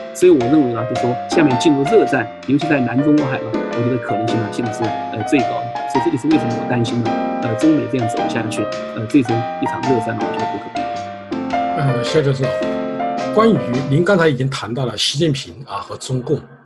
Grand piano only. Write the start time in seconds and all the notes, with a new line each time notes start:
Already playing: C5 E5
0.41 C#5 F5
0.77 C5 D#5
0.96 C#5 F5
1.32 F3 A3 C4 D4 D#5 G5
1.50 F5 A5
1.85 D5 F5
2.61 D5 F5
2.98 A#4 D5
3.18 A4 C5
3.53 F3 G#3 B3 D4
3.71 A#4 D5
4.09 F5
4.13 D5
4.27 F3 G#3 B3 D4
4.63 F#5
4.67 D#5
4.82 G#5
4.87 F5
5.20 F#5
5.25 D#5
5.38 F5
5.43 D5
5.75 G#5
5.79 F5
5.95 G5 A#5
6.31 D3 F3 G3 A#3 G5
6.36 D#5
7.05 F3 G3 A#3 C4 D#5 G5
7.44 C5 D#5
7.62 A#4 D5
8.01 D5 F5
8.16 D#3 G3 A#3 D4 G5
8.20 D#5
8.46 D5
8.57 C5 D#5
9.25 F#5
9.30 D#5 G5
9.66 G5 A#5
9.83 F5 A5
10.20 D3 F3 A3 D4 D#5 G5
10.37 A5
10.41 F5
10.75 D5 F5
11.31 D3 F3 A3 C4
11.53 D5 F5
11.88 A#4 D5
12.07 A4 C5
12.43 C5 D#5
12.61 D3 F3 A3 C4
13.00 D5 F5
13.18 C5 D#5
13.55 B4 D5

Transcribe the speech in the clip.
所以我认为呢，就说下面进入热战，尤其在南中国海呢，我觉得可能性呢现在是呃最高的。所以这就是为什么我担心呢，呃，中美这样走下去了，呃，最终一场热战呢，我觉得不可避免。呃，谢教授，关于您刚才已经谈到了习近平啊和中共，